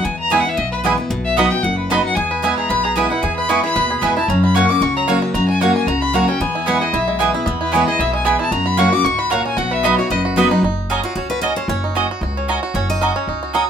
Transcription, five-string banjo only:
0.32 B3 E4 G#4
0.85 B3 E4 G#4
1.39 B3 D#4 F#4
1.92 B3 D#4 F#4
2.17 G#4
2.31 B4
2.44 E4
2.58 G#4
2.71 B4
2.85 G#4
2.97 B4
3.12 E4
3.24 G#4
3.38 B4
3.49 E4
3.64 G#4
3.76 B4
3.90 G#4
4.02 B4
4.17 E4
4.30 C#4
4.44 F#4
4.56 C#4
4.70 F#4
4.83 F#4
4.97 F#3
5.08 F#4
5.22 F#4
5.34 F#4
5.49 F#4
5.61 F#4
5.76 F#4
5.88 F#4
6.02 F#4
6.14 F#4
6.29 C#4
6.41 B3
6.55 E4
6.67 B3
6.81 G#4
6.93 E4
7.08 G#3
7.20 G#4
7.34 E4
7.46 B3
7.61 E4
7.73 B3
7.88 G#4
8.00 E4
8.13 G#3
8.25 G#4
8.39 E4
8.52 F#4
8.66 F#4
8.79 F#4
8.93 F#4
9.05 F#4
9.19 F#4
9.31 F#4
9.46 C#4
9.57 F#4
9.71 B4
9.84 D#4
9.99 F#4
10.11 B4
10.25 F#4
10.37 B4
10.51 D#4
10.64 D#4
10.91 C#4
11.05 F#4
11.17 C#4
11.31 F#4
11.43 F#4
11.57 C#4
11.69 C#4
11.84 D#4
11.97 F#4
12.11 F#4
12.23 F#4
12.37 C#4
12.49 F#4
12.63 F#4
12.76 C#4
12.90 D#4
13.02 F#4
13.16 C#4
13.29 D#4
13.43 F#4
13.55 F#4

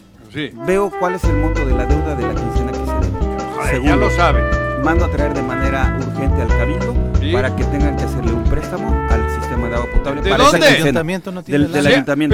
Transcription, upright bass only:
1.23 G1
1.89 D2
2.33 B1
2.55 C2
2.99 G2
3.21 C3
3.65 C2
3.86 B1
4.52 B1
4.95 E2
5.18 A1
5.61 E2
5.83 A2
6.27 E2
6.49 B1
7.14 F#2
7.58 B1
7.80 C#2
8.23 E2
8.45 C#3
8.89 C#2
9.10 D2
9.76 A1
10.19 A1
10.41 D3
10.85 A1
11.06 D3
11.24 F#2
11.37 E2
11.50 D2

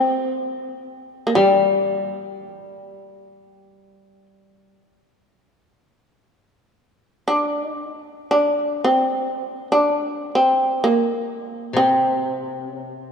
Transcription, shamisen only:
Already playing: C4
1.27 A#3
1.35 G3
7.28 D4
8.31 D4
8.84 C4
9.72 D4
10.35 C4
10.84 A#3
11.77 C4
12.66 C#4
12.90 C4

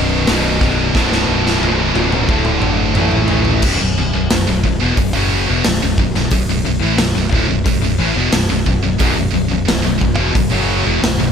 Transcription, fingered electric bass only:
Already playing: B0
0.29 B0
0.95 B0
1.29 B0
1.61 B0
1.96 C#1
2.28 D1
2.62 G#1
2.95 A1
3.30 A1
3.62 B0
3.81 B0
3.98 B0
4.14 B0
4.32 B0
4.48 B0
4.64 B0
4.83 E1
4.97 B0
5.16 F#1
5.50 E1
5.66 B0
5.82 B0
5.98 B0
6.17 B0
6.32 B0
6.50 B0
6.67 B0
6.83 A1
6.99 B0
7.16 B0
7.32 D1
7.50 B0
7.66 B0
7.82 B0
8.00 A1
8.17 E1
8.33 B0
8.50 B0
8.67 B0
8.85 B0
9.00 B0
9.18 B0
9.33 B0
9.50 B0
9.69 B0
9.85 B0
10.02 B0
10.19 E1
10.35 B0
10.53 F#1
10.87 E1
11.03 B0
11.20 B0

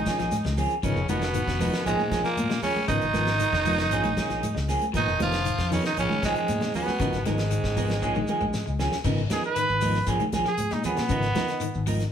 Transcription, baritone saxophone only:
Already playing: D#3
0.84 C#3
1.09 B2
1.85 G#2
2.24 A#2
2.62 C#3
2.88 D#3
4.99 D#3
5.23 F3
5.74 C#3
5.87 D#3
6.00 C#3
6.26 G#2
6.76 B2
7.28 G#2

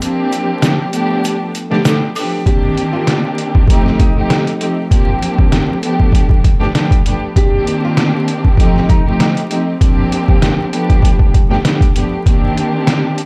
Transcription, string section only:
0.00 F3 A#3 C4 D4 G4
0.92 F3 A3 B3 D4 G4
1.69 F3 A3 B3 D4 G4
1.84 F3 A3 B3 D4 G4
2.16 F3 A3 B3 D4 G4
2.47 D#3 A#3 C4 D4 G4
3.68 F3 A3 C4 D#4 G4
4.16 F3 A3 C4 D#4 G4
4.60 F3 A3 C4 D#4 G4
4.90 F3 A#3 C4 D4 G4
5.82 F3 A3 B3 D4 G4
6.59 F3 A3 B3 D4 G4
6.74 F3 A3 B3 D4 G4
7.05 F3 A3 B3 D4 G4
7.36 D#3 A#3 C4 D4 G4
8.58 F3 A3 C4 D#4 G4
9.06 F3 A3 C4 D#4 G4
9.50 F3 A3 C4 D#4 G4
9.80 F3 A#3 C4 D4 G4
10.72 F3 A3 B3 D4 G4
11.49 F3 A3 B3 D4 G4
11.64 F3 A3 B3 D4 G4
11.96 F3 A3 B3 D4 G4
12.26 D#3 A#3 C4 D4 G4

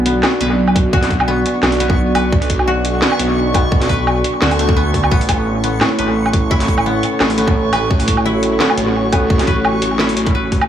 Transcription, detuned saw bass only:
Already playing: B1
0.41 B1
1.63 B1
2.15 B1
2.32 B1
3.20 B1
4.42 D2
5.11 A1
5.99 A1
7.21 A1
7.73 A1
7.91 A1
8.78 A1
9.82 A1
10.34 A1

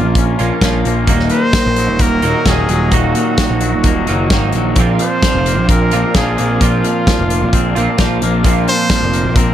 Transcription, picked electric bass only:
0.04 A#1
0.40 A#1
0.61 A#1
0.86 A#1
1.08 D#1
1.66 A#1
1.90 D#1
2.23 D#1
2.46 D#1
2.69 D#1
2.92 D#1
3.50 A#1
3.75 D#1
4.09 F#1
4.30 G#1
4.55 A#1
4.77 A#1
5.35 F1
5.60 A#1
5.94 A#1
6.15 A#1
6.40 A#1
6.61 A#1
7.19 F1
7.43 A#1
7.77 A#1
7.99 A#1
8.23 A#1
8.45 A#1
9.03 F1
9.24 A#1

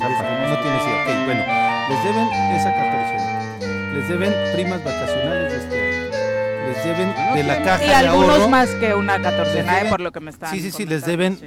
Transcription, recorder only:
Already playing: A5
0.22 E5
0.64 E5
0.85 F5
1.06 E5
1.28 F5
1.47 G5
1.69 A#5
1.90 A5
2.32 G5
3.61 B4
3.65 A#4
4.23 D5
4.64 F5
4.85 E5
5.08 D5
5.29 C#5
5.49 B4
5.71 B4
6.12 C5 C#5
6.75 E5
7.16 G5
7.37 F5
7.58 E5
7.79 D5
8.00 C5
8.19 C5
8.61 B4
8.66 A#4
9.24 D5
9.65 F5
9.85 E5

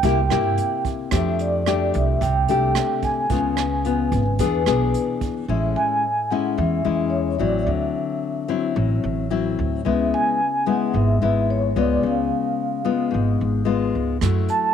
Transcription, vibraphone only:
Already playing: G5
1.16 E5
1.41 D5
1.95 E5
2.22 G5
3.04 G#5
5.50 E5
5.76 G#5
6.31 F#5
6.58 E5
7.10 C#5
7.39 D5
7.67 E5
9.86 E5
10.14 G#5
10.69 F#5
10.96 E5
11.50 C#5
11.78 D5
12.07 F5
14.50 A5

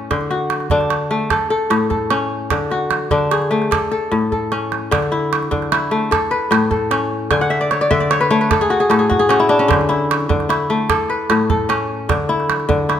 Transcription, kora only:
Already playing: A2 A3 C#4 A4
0.11 D3
0.30 F#4
0.71 D3 D4
1.11 A3
1.31 A4
1.50 A4
1.70 A2
1.90 A4
2.11 C#4
2.51 D3
2.71 F#4
3.11 D3 D4
3.31 G#4
3.51 A3
3.71 A4
3.92 A4
4.12 A2
4.32 A4
4.52 C#4
4.91 D3
5.12 E4
5.51 D3
5.72 E4
5.91 A3
6.11 A4
6.31 B4
6.51 A2
6.71 A4
6.91 C#4
7.31 D3 G#5
7.41 F#5
7.50 E5
7.61 D5
7.71 C#5
7.81 D5
7.91 D3 E5
8.00 D5
8.11 C#5
8.21 B4
8.31 A3 C#5
8.41 B4
8.51 A4
8.61 G#4
8.70 F#4
8.80 G#4
8.90 A2 A4
8.99 G#4
9.10 F#4
9.19 G#4
9.29 C#4 F#4
9.40 E4
9.49 D4
9.59 C#4
9.68 D3
9.89 E4
10.29 D3
10.49 E4
10.70 A3
10.90 A4
11.10 B4
11.30 A2
11.50 A4
11.69 C#4
12.09 D3
12.29 E4
12.69 D3
12.89 E4

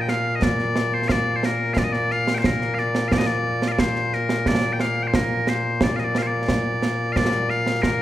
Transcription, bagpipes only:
Already playing: A#2 A#3
0.01 G5
0.09 F5
0.35 D#5
0.43 D5
0.94 C5
1.08 D5 F5
1.36 C5
1.45 A#4
1.74 F5
1.78 D5
1.84 D#5
1.92 D5
2.12 F5
2.35 C5 G5
2.46 A#4
2.74 F5
2.79 D5
3.08 F5
3.12 D5
3.18 D#5
3.26 D5
3.68 F5
3.72 D5
3.79 C5
4.14 A#4
4.47 D5
4.73 G5
4.81 F5
5.03 G5
5.07 C5
5.15 A#4
5.49 C5
5.83 D5
5.96 D#5 F5
6.04 D5
6.18 F5
6.22 C5
6.27 D5
7.12 F5
7.16 D5
7.50 F5
7.82 A#4

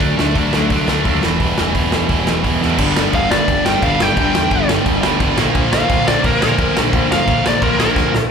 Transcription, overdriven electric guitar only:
0.00 D3 A3 D4
0.17 D3 A3 D4
0.36 D3 A3 D4
0.53 D3 A3 D4
0.72 D3 A3 D4
0.88 D3 A3 D4
1.06 D3 A3 D4
1.23 E2 B2 E3
1.40 E2 B2 E3
1.57 E2 B2 E3
1.74 E2 B2 E3
1.92 E2 B2 E3
2.09 E2 B2 E3
2.25 E2 B2 E3
2.43 E2 B2 E3
2.61 E2 B2 E3
2.77 G2 D3 G3
3.64 G2 D3 G3
3.81 G2 D3 G3
4.17 G2 D3 G3
5.02 G2 D3 G3
5.19 G2 D3 G3
5.37 A#2 F3 A#3
6.23 A#2 F3 A#3
6.42 A#2 F3 A#3
6.75 A#2 F3 A#3
7.62 A#2 F3 A#3
7.79 A#2 F3 A#3

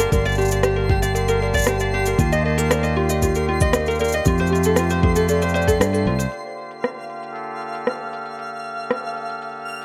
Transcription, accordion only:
Already playing: D3 A#3 G4 A5
2.19 D#3
2.60 F4
4.24 C3
4.35 A3
6.33 D3
6.39 A#3
7.31 A4

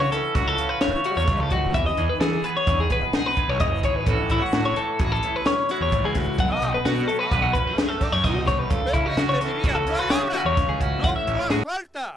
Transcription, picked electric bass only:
0.35 C#2
1.17 E2
1.28 C#2
1.39 C#2
1.74 E2
1.97 E2
2.21 E3
2.67 E2
3.49 B1
3.60 F#1
3.84 G#1
4.07 A1
4.30 A1
4.53 A2
5.00 A1
5.81 E2
5.92 A1
6.04 C#2
6.39 B1
6.62 B1
6.85 B2
7.32 B1
8.13 F#2
8.24 B1
8.36 C2
8.71 C#2
8.94 C#2
9.17 C#3
9.64 C#2
10.45 E2
10.57 C#2
10.68 C#2
11.04 A1
11.27 A1
11.50 A2

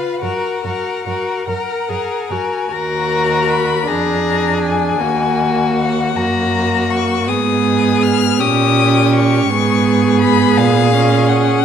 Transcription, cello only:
0.23 F#2
0.64 F#2
1.06 F#2
1.47 F#2
1.89 F#2
2.30 F#2
2.71 D#2
3.87 F2
5.00 D#2
6.16 F#2
7.28 G#2
8.38 A#2
9.49 G#2
10.58 A#2

